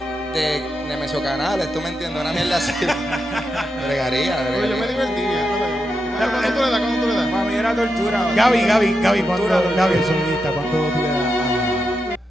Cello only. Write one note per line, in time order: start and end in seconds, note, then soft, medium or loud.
0.00 0.68 G4 medium
0.67 2.08 D#4 medium
2.09 3.48 D4 medium
3.47 4.97 C4 medium
4.96 5.91 G#4 medium
5.90 6.35 F#4 medium
6.36 7.80 D#4 medium
7.78 8.74 F4 medium
8.72 9.21 G#4 medium
9.19 10.62 A#4 medium
10.63 12.11 F#4 loud
12.10 12.15 F4 medium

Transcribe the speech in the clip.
de Nemesio Canales, ¿tú me entiendes? Una mierda así. bregaría, Pero yo me bregaría. divertí viéndola. Yo me divertí. ¿Cuánto cuánto tú le das? ¿Cuánto tú le das? Para mí era tortura. Gaby. Gaby, Gaby, Tortura, ¿cuánto, tortura. Gaby, el sonidista, ¿cuánto tú le das a